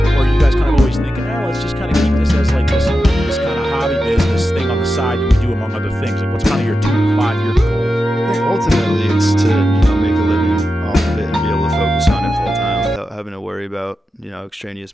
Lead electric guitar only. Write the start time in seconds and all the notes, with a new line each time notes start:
0.07 F4
2.72 C#5
2.89 G#4
3.10 A#4
3.29 C#5
3.47 A#4
3.65 A#4
3.82 C#5
4.01 A#4
4.20 A#4
4.60 G4
6.86 D#4
7.24 F4
7.61 A#4
8.74 F4
9.11 D#4
9.50 C#4
9.85 D#4
11.35 A#5
11.73 F5
12.10 G#5
12.47 F5
12.85 C#5